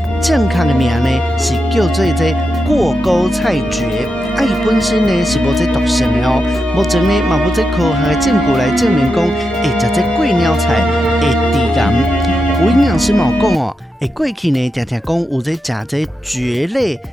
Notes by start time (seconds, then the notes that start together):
Already playing: F#3 F#4
0.09 D#2 A#3 A#4 F5
0.32 D#5
0.52 A#3 B4
0.75 D#5
0.95 F4 A#4
1.17 A#4
1.36 C#4 F4 G#4
1.61 A#3
1.82 F#4 D#5
2.04 A#3
2.25 F4 D#5
2.48 A#3
2.67 G#1 G#2 B3 D#4 D#5
2.90 D#5
3.11 G#3
3.33 D#5
3.52 A#3 G#4
3.77 D#5
3.97 A#3 F4 G#4
4.21 G#3
4.43 D#5
4.65 G#3
4.86 D#5
5.07 G#3
5.27 B1 B3 D#4
5.49 D#5
5.71 A#4
5.92 D#5
6.13 F#4
6.34 A#4
6.53 D#4 F#4
6.76 A#3
6.97 D#5
7.19 A#3
7.40 D#5
7.61 A#3
7.80 C#2 C#4 F4 F5
8.02 D#5
8.24 G#3
8.46 D#5
8.67 B3 F4
8.89 G#4
9.08 G#3 F4 G#4
9.31 G#3
9.52 A#4 D#5
9.73 G#3
9.93 B4 D#5
10.14 G#3
10.35 D#2 A#3 A#4
10.57 D#5
10.78 F3
10.99 D#5
11.20 D#4
11.42 F4
11.63 C#4 D#4 G#4
11.84 F3
12.06 F#4 D#5
12.27 F3
12.49 F4 D#5
12.71 F3
12.92 G#1 G#2 B3 D#4 D#5
13.13 D#5
13.36 G#3